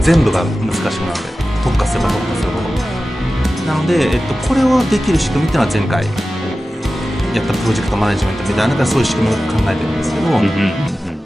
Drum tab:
CC |x-x-x-x-|x-x-x-x-|x-x-x-x-|x-x-x---|
SD |--o---o-|--o---o-|--o---o-|--o-----|
BD |o---oo-o|o---oo-o|o---oo-o|o---o---|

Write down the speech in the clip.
全部が難しくなるので特化すれば特化するほど。なので、えっと、これをできる仕組みっていうのは前回、えーやったプロジェクトマネジメントみたいなそういう仕組みを考えてるんですけど、うんうんうん。